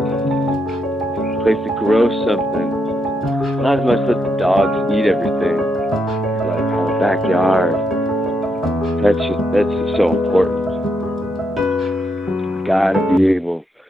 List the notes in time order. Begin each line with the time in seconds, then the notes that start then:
Already playing: F#2 C#3 C#4 B4 C#5 F#5 A5
0.00 A3
0.12 C#5
0.24 C#3
0.31 A5
0.48 F#2 G#5
0.66 A4
0.83 C#5
1.01 G#5
1.17 A3 C#4 C#5
1.36 A4
1.53 C#5
1.69 G#5
1.86 A3 C#4 C#5
2.02 A4
2.21 C#5
2.38 G#5
2.54 A3 C#4 C#5
2.72 A4
2.88 C#5
3.05 G#5
3.23 C#3 F5
3.40 G#4
3.58 C#5
3.75 F5
3.90 G#3 C#4 C#5
4.08 G#4
4.25 C#5
4.42 F5
4.57 G#3 C#4 C#5 G#5 C#6
4.63 F6
4.74 G#4
4.91 C#5
5.08 F5
5.25 G#3 C#4 C#5
5.42 G#4
5.58 C#5
5.75 F5
5.92 A2 E5
6.07 A4
6.24 C#5
6.40 E5
6.57 A3 C#4 C#5
6.72 A4
6.89 C#5
7.06 E5
7.24 A3 C#4 C#5
7.40 A4
7.56 C#5
7.74 E5
7.91 A3 C#4 C#5
8.09 A4
8.26 C#5
8.43 E5
8.63 E2 E5
8.81 G#4
9.00 B4
9.20 E5
9.39 G#3 B3 B4
9.58 G#4
9.75 B4
9.94 E5
10.12 G#3 B3 B4
10.30 G#4
10.48 B4
10.67 E5
10.84 G#3 B3 B4
11.03 G#4
11.22 B4
11.39 E5
11.57 F#2 B4
12.27 F#3
12.94 G#3 C#4 A4